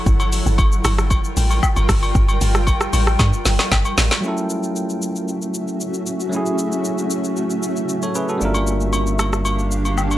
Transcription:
0.06 G1 G3 F4 A#4 G5, kick, shaker
0.20 high agogo, shaker
0.32 open hi-hat, shaker
0.46 G1, shaker
0.58 kick, high agogo, shaker
0.72 shaker
0.84 G1, cross-stick, open hi-hat, high agogo, shaker
0.98 cross-stick, shaker
1.10 kick, high agogo, shaker
1.24 shaker
1.37 A1, open hi-hat, shaker
1.51 high agogo, shaker
1.63 kick, low woodblock, shaker
1.76 G1, high agogo, shaker
1.89 G1, kick, cross-stick, open hi-hat, shaker
2.03 high agogo, shaker
2.15 G1, kick, shaker
2.29 high agogo, shaker
2.41 G1, open hi-hat, shaker
2.55 cross-stick, shaker
2.67 kick, high agogo, shaker
2.81 cross-stick, shaker
2.93 A1, open hi-hat, high agogo, shaker
3.07 cross-stick, shaker
3.19 G2, kick, snare, high agogo, shaker
3.33 shaker
3.46 G1, snare, open hi-hat, shaker
3.59 snare, high agogo, shaker
3.72 G1, kick, snare, low woodblock, shaker
3.85 high agogo, shaker
3.98 A1, snare, open hi-hat, shaker
4.11 snare, high agogo, shaker
4.21 F#3 A3 C#4 F#4 E5, shaker
4.26 E4 A4
4.37 shaker
4.50 shaker
4.63 shaker
4.76 shaker
4.90 shaker
5.02 shaker
5.16 shaker
5.28 shaker
5.42 shaker
5.54 shaker
5.68 shaker
5.81 shaker
5.94 shaker
6.06 shaker
6.20 shaker
6.29 F#3 A3 C#4, shaker
6.35 E4 G#4
6.46 shaker
6.59 shaker
6.72 shaker
6.85 shaker
6.98 shaker
7.11 shaker
7.24 shaker
7.37 shaker
7.50 shaker
7.63 shaker
7.76 shaker
7.89 shaker
8.02 A4 C#5, shaker
8.15 G#4 B4, shaker
8.29 F#4 A4, shaker
8.38 G1 G3 A#3 D4 G4 F5, shaker
8.43 F4 A#4
8.54 high agogo, shaker
8.67 shaker
8.81 shaker
8.93 high agogo, shaker
9.07 shaker
9.19 cross-stick, high agogo, shaker
9.33 cross-stick, shaker
9.45 high agogo, shaker
9.59 shaker
9.71 shaker
9.85 high agogo, shaker
9.98 low woodblock, shaker
10.11 high agogo, shaker

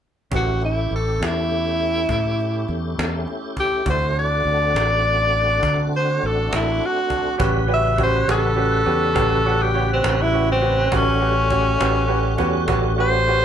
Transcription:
0.31 A1 A3 C#4 E4 G4 B4, cajon bass
0.35 F#4
0.61 E4, cajon slap
0.91 A1, cajon slap
0.96 A4
1.21 E2, cajon slap
1.25 E4
1.51 cajon slap
1.80 cajon slap
2.09 A2, cajon bass
2.39 cajon slap
2.68 E2, cajon slap
2.98 E2, cajon slap
3.27 cajon slap
3.57 G4, cajon bass
3.85 D2 A3 C4 D4 E4 F#4 C5, cajon bass
3.90 C5
4.15 D5, cajon slap
4.45 D2, cajon slap
4.46 cajon slap
4.75 A1, cajon slap
5.04 cajon slap
5.34 cajon slap
5.63 D3, cajon bass
5.92 C5, cajon slap
6.22 A1 A4, cajon slap
6.53 A1 E4, cajon slap
6.81 cajon slap
6.86 F#4
7.10 cajon bass
7.38 A1 C#3 G3 C#4 F#4 G4 B4, cajon bass
7.67 C#4 F#4 G4 B4
7.74 E5
7.97 C#4 F#4 G4 B4, cajon bass
8.03 C5
8.27 A1 C#4 F#4 G4 B4, cajon slap
8.31 A4
8.55 C#4 F#4 G4 B4
8.85 E2 C#4 F#4 G4 B4, cajon slap
9.14 A1 C#4 F#4 G4 B4, cajon bass
9.45 C#4 F#4 G4 A4
9.63 G4
9.73 C#4 F#4 G4 C#5, cajon slap
9.93 C4
10.03 A1 C#4 F#4 G4 B4, cajon slap
10.22 E4
10.33 C#4 F#4 G4 B4
10.52 C4
10.61 C#4 F#4 G4 B4, cajon slap
10.90 A1 G3 A3 C#4 F#4 G4 B4, cajon bass
10.96 C#4
11.20 C#4 F#4 G4 B4
11.50 C#4 F#4 G4 C#5, cajon bass
11.79 A1 C#4 F#4 G4 B4, cajon slap
12.07 C#4 F#4 G4 B4
12.38 E2 C#4 F#4 G4 B4, cajon bass
12.68 A1 C#4 F#4 G4 B4, cajon bass
12.98 C#4 F#4 G4 B4 C5
13.27 C#4 F#4 G4 B4, cajon slap

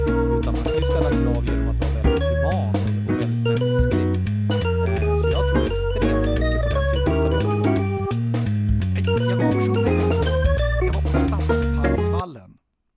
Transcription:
Already playing: A#4
0.06 B1 D#3 A#3 C#4, ride
0.42 A#1, hi-hat pedal, ride
0.54 snare
0.65 A#1 A#4, snare, ride
0.77 C#2, ride
0.82 B4
0.89 snare
1.01 snare
1.11 B1 D#3 A#3 C#4, hi-hat pedal, ride
1.35 ride
1.46 A#1 E3 G#3 C#4, ride
1.81 C#2, snare, hi-hat pedal, ride
2.04 C#2 D#3 B3 C#4 G4 A#4, kick
2.16 D#2, ride
2.21 C#5
2.51 G2, hi-hat pedal, ride
2.74 snare, ride
2.86 G#2, ride
3.08 G#2 F#3 B3 D#4
3.20 A#2, hi-hat pedal, ride
3.46 A#4
3.55 B2, ride
3.61 B4
3.79 kick
3.91 F#2 F#3 B3 D#4, hi-hat pedal, ride
4.14 ride
4.26 G#2, ride
4.50 B4, snare
4.61 F2 A#4, hi-hat pedal, ride
4.87 G4
4.96 D#2, ride
5.02 G#4
5.23 A#4
5.31 C#2, hi-hat pedal, ride
5.35 B4
5.54 F#3 A#3 D#4 G#4 C5
5.66 F#1, ride
5.70 A#4
5.91 B4
6.01 G#1 F#3 A#3 D#4 G#4 C#5, hi-hat pedal, ride
6.24 D5, ride
6.36 A#1, ride
6.41 D#5
6.63 D5
6.71 C#2, hi-hat pedal, ride
6.75 C#5
6.93 B4, ride
7.06 D#2 D#3 C#4 E4 G4, ride
7.11 A#4
7.31 B4
7.40 G#2, hi-hat pedal, ride
7.44 G#4
7.64 D#3 C#4 E4 F#4 G4, ride
7.75 G2 G4, ride
7.99 G2
8.11 A#2, hi-hat pedal, ride
8.34 snare, ride
8.46 G#2, ride
8.69 kick
8.80 F#2, hi-hat pedal, ride
9.04 A#4, ride
9.16 A#2, ride
9.20 B4
9.39 F#3 B3 C#4 D#4
9.51 G#2 F#4, hi-hat pedal, ride
9.74 A#4, ride
9.86 F2 F3 C4 D#4 G#4, ride
9.91 G#4
9.99 snare
10.10 A#4, snare
10.21 D#2, snare, hi-hat pedal, ride
10.26 C5
10.44 C#5, kick, ride
10.57 A#1 D5, ride
10.81 F#4
10.91 D2, hi-hat pedal, ride
11.05 snare
11.14 D#3 F#3 C#4 F4, snare
11.27 D#2, ride
11.39 snare
11.49 A#3 A#4, snare
11.61 C#2, hi-hat pedal, ride
11.84 F#3 A#3 C#4 D#4 F4, ride
11.97 F2 G#3 G#4

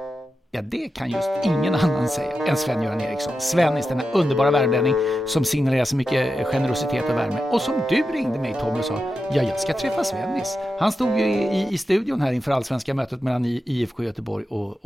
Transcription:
Already playing: C3
1.11 G3 G4
1.35 D4
1.42 D#4
1.47 D#3
2.08 D3
2.35 D#4
2.39 D#3
2.68 D3
2.75 D#3
2.83 D3
2.91 D#3
3.00 D3 D4
3.29 C3 C4
3.59 D3 D4
3.84 C3
4.00 A#2 A#3
4.22 A2 A3
6.06 C3 C4
6.36 D3
6.47 C3 D3
6.52 D4 D#4
6.59 D4
6.67 D3 D4
6.99 D#3 D#4
7.24 D#3
7.30 D3 D4
7.60 C3 C4
8.24 C3
8.29 A#2
8.37 C3
8.54 D3 D4
8.75 D#3 D#4
8.96 F#3 F#4
9.11 A3
9.16 G3 G4
9.24 G4
9.32 G4
9.39 G4
9.46 G4
9.55 G4
9.62 G4
9.74 A3
9.79 G3 G4
9.85 F#4
9.92 G4
10.11 F#3
10.39 G3 G4
11.02 C3 C4
11.33 D3 D4

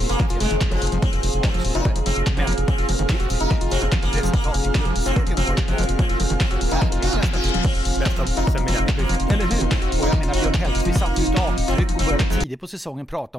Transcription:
Already playing: C4 F4 G#4 F5 C6
0.00 A#3
0.09 F1 A#3, closed hi-hat
0.20 F3, kick, clap, closed hi-hat
0.30 F1 F4, closed hi-hat
0.40 F1 G#3, open hi-hat
0.51 F1 D#3, closed hi-hat
0.61 F3, kick, clap, closed hi-hat
0.71 F#1 F3, closed hi-hat
0.82 F1, open hi-hat
0.87 closed hi-hat
0.92 F1 F3, closed hi-hat
1.02 F3 C4, kick, closed hi-hat
1.13 F1, closed hi-hat
1.23 F1, open hi-hat
1.34 F1, closed hi-hat
1.44 F3 C4, kick, clap, closed hi-hat
1.54 F1 F3, closed hi-hat
1.65 D#1 F6, open hi-hat
1.75 F1 D#4 F4, closed hi-hat
1.85 F#4, kick, closed hi-hat
1.96 F1 F3, closed hi-hat
2.06 F1 F3 C4, open hi-hat
2.16 F1, closed hi-hat
2.27 F3, kick, clap, closed hi-hat
2.37 F#1 F3 A#3 C4, closed hi-hat
2.47 F1 F3, open hi-hat
2.52 closed hi-hat
2.58 F1, closed hi-hat
2.68 F3 C4, kick, closed hi-hat
2.78 F1 F4, closed hi-hat
2.89 F1 F3 A#3, open hi-hat
2.99 F1 D#3 A#3, closed hi-hat
3.09 F3 C4, kick, clap, closed hi-hat
3.20 F1 F#4, closed hi-hat
3.30 D#1, open hi-hat
3.40 F1 D#4, closed hi-hat
3.51 F3, kick, clap, closed hi-hat
3.61 F1 F4, closed hi-hat
3.71 F1 C4 F#4, open hi-hat
3.82 F1 G#3, closed hi-hat
3.92 F3, kick, clap, closed hi-hat
4.02 F#1 F3 A#3, closed hi-hat
4.13 F1, open hi-hat
4.18 closed hi-hat
4.23 F1 F3, closed hi-hat
4.33 F3 A#3, kick, closed hi-hat
4.44 F1, closed hi-hat
4.54 F1, open hi-hat
4.65 F1, closed hi-hat
4.75 F3 A#3, kick, clap, closed hi-hat
4.85 F1 F3, closed hi-hat
4.96 D#1, open hi-hat
5.06 F1 C4 F4, closed hi-hat
5.16 F#4, kick, closed hi-hat
5.27 F1 F3, closed hi-hat
5.37 F1 F3 C4, open hi-hat
5.47 F1, closed hi-hat
5.58 F3, kick, clap, closed hi-hat
5.68 F#1 F3 G#3 C4, closed hi-hat
5.78 F1 F3, open hi-hat
5.84 closed hi-hat
5.89 F1, closed hi-hat
5.99 F3 C4, kick, closed hi-hat
6.09 F1 F4, closed hi-hat
6.20 F1 F3, open hi-hat
6.30 F1 D#3, closed hi-hat
6.40 F3 C4, kick, clap, closed hi-hat
6.51 F1 C4 F#4, closed hi-hat
6.61 D#1 A#3, open hi-hat
6.71 F1 D#4, closed hi-hat
6.82 F3, kick, clap, closed hi-hat, reverse cymbal
6.92 F1 F4, closed hi-hat
7.02 F1 F4 F#4, open hi-hat
7.13 F1 G#3, closed hi-hat
7.23 F3, kick, clap, closed hi-hat
7.34 F1 F3 F4, closed hi-hat
7.44 F1, open hi-hat
7.49 closed hi-hat
7.54 D#1 F3, closed hi-hat
7.65 F3 C4 D#4, kick, closed hi-hat, crash
7.75 F1, closed hi-hat
7.85 F1, open hi-hat
7.96 F1, closed hi-hat
8.06 F3 C4, kick, clap, closed hi-hat
8.16 F1 F3, closed hi-hat
8.27 D#1 C6, open hi-hat
8.37 F1 D#4 F4, closed hi-hat
8.47 F#4, kick, closed hi-hat
8.58 F1 F3, closed hi-hat
8.68 F1 F3 C4, open hi-hat
8.78 F1, closed hi-hat
8.89 F3, kick, clap, closed hi-hat
8.99 F#1 F3 A#3 C4, closed hi-hat
9.09 F1 F3, open hi-hat
9.15 closed hi-hat
9.20 F1, closed hi-hat
9.30 F3 C4, kick, closed hi-hat
9.40 F1 F4, closed hi-hat
9.51 F1 F3 A#3, open hi-hat
9.61 F1 D#3 A#3, closed hi-hat
9.71 F3 C4, kick, clap, closed hi-hat
9.82 F1 F#4, closed hi-hat
9.92 D#1, open hi-hat
10.02 F1 D#4, closed hi-hat
10.13 F3, kick, clap, closed hi-hat
10.23 F1 F4, closed hi-hat
10.34 F1 C4 F#4, open hi-hat
10.44 F1 G#3, closed hi-hat
10.54 F3, kick, clap, closed hi-hat
10.65 F#1 F3 A#3, closed hi-hat
10.75 F1, open hi-hat
10.80 closed hi-hat
10.85 F1 F3, closed hi-hat
10.96 A#3, kick, closed hi-hat
11.04 F1 A#5, closed hi-hat
11.16 F1, open hi-hat
11.27 F1, closed hi-hat
11.37 F3 A#3, kick, clap, closed hi-hat
11.47 F1 F3, closed hi-hat
11.58 D#1, open hi-hat
11.68 F1 C4 F4, closed hi-hat
11.78 F#4, kick, closed hi-hat
11.89 F1 F3, closed hi-hat
11.99 F1 F3 C4, open hi-hat
12.09 F1, closed hi-hat
12.20 F3, kick, clap, closed hi-hat
12.30 F#1 F3 G#3 C4, closed hi-hat
12.40 F1 F3, open hi-hat

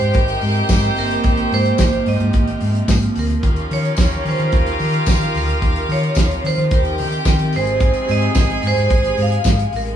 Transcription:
Already playing: C3 F3 G#3 D#4 G4 C5 G5
0.01 G#2, closed hi-hat
0.14 G#1 A#4, kick, closed hi-hat
0.28 closed hi-hat
0.41 G#2, open hi-hat
0.55 closed hi-hat
0.69 G#2, kick, snare, closed hi-hat, tambourine
0.83 closed hi-hat
0.96 G1 A#3 A#4, open hi-hat
1.11 closed hi-hat
1.24 G#1, kick, closed hi-hat
1.37 closed hi-hat
1.52 G#2 C5, open hi-hat
1.66 closed hi-hat
1.78 G#1, kick, snare, closed hi-hat, tambourine
1.93 closed hi-hat
2.06 G#2 D#5, open hi-hat
2.20 G#2, closed hi-hat
2.33 G#1, kick, closed hi-hat
2.48 closed hi-hat
2.60 G#2, open hi-hat
2.75 closed hi-hat
2.88 G#2, kick, snare, closed hi-hat, tambourine
3.02 closed hi-hat
3.15 D2 A#4, open hi-hat
3.30 closed hi-hat
3.43 D#2 D#3 C#4 F4 G4 A#4 F5, kick, closed hi-hat
3.56 closed hi-hat
3.71 D#3 C#5, open hi-hat
3.85 closed hi-hat
3.97 D#2, kick, snare, closed hi-hat, tambourine
4.12 closed hi-hat
4.25 D#3 C5, open hi-hat
4.39 D#3, closed hi-hat
4.52 D#2 A#4, kick, closed hi-hat
4.66 closed hi-hat
4.79 D#3, open hi-hat
4.94 closed hi-hat
5.06 D#3, kick, snare, closed hi-hat, tambourine
5.21 closed hi-hat
5.34 D2 A#4, open hi-hat
5.49 closed hi-hat
5.62 D#2 C3, kick, closed hi-hat
5.76 closed hi-hat
5.89 D#3 C#5, open hi-hat
6.03 closed hi-hat
6.15 D#2, kick, snare, closed hi-hat, tambourine
6.31 closed hi-hat
6.44 D#3 C5, open hi-hat
6.58 D#3, closed hi-hat
6.64 C5
6.71 D#2 G4 A#4 G5, kick, closed hi-hat
6.85 closed hi-hat
6.98 D#3, open hi-hat
7.12 closed hi-hat
7.25 D#3, kick, snare, closed hi-hat, tambourine
7.39 closed hi-hat
7.53 G#1 G#3 C4 D#4 G#4 C5 G#5, open hi-hat
7.67 closed hi-hat
7.80 kick, closed hi-hat
7.94 closed hi-hat
8.08 G#2 D#5, open hi-hat
8.22 closed hi-hat
8.35 G#1, kick, snare, closed hi-hat, tambourine
8.50 closed hi-hat
8.63 G#2, open hi-hat
8.67 C5
8.77 G#2, closed hi-hat
8.90 G#1, kick, closed hi-hat
9.04 closed hi-hat
9.17 G#2, open hi-hat
9.22 F5
9.32 closed hi-hat
9.44 G#2, kick, snare, closed hi-hat, tambourine
9.59 closed hi-hat
9.73 A1 A#4, open hi-hat
9.87 closed hi-hat

